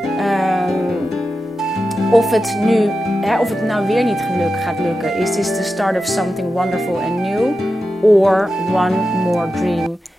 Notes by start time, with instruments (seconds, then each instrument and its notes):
0.03 nylon-string guitar E3 C4 D4 G#4, flute G#5
0.28 flute G5
0.68 nylon-string guitar C4 D4 G#4
0.89 nylon-string guitar E3
1.11 nylon-string guitar C4 D4 G#4
1.59 flute A5
1.75 nylon-string guitar A2 G3 C4 E4
1.96 nylon-string guitar G3 C4 E4, flute A5
2.43 flute G5
2.62 nylon-string guitar E3 G3 C4 E4
2.86 flute G5
3.05 nylon-string guitar G3 C4 E4
3.26 nylon-string guitar E3 A#3 D4
3.30 flute E5
3.47 nylon-string guitar C3, flute D5
3.74 flute G5
3.91 nylon-string guitar E3 A#3 D4
4.34 nylon-string guitar G2
4.77 nylon-string guitar E3 A#3 D4
5.03 flute F5
5.20 nylon-string guitar F3 A3 E4 G4
5.42 nylon-string guitar A3 E4 G4
5.46 flute D5
5.89 flute E5
6.07 nylon-string guitar C3 A3 E4 G4
6.55 flute F5
6.72 nylon-string guitar A#3 D#4 G4
6.94 nylon-string guitar C3, flute A5
7.18 flute G5
7.37 nylon-string guitar A#3 D#4 G4
7.59 nylon-string guitar A3 D#4 G4
7.81 nylon-string guitar F3
8.24 nylon-string guitar A3 D#4 G4
8.48 flute A5
8.67 nylon-string guitar A#2 F3 A3 D4
8.89 nylon-string guitar F3 A3 D4, flute A5
9.34 flute G5
9.53 nylon-string guitar F2 F3 A3 D4
9.77 flute G5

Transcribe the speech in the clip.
um, of het nu, hè, of het nou weer niet geluk gaat lukken. Is this the start of something wonderful and new? Or one more dream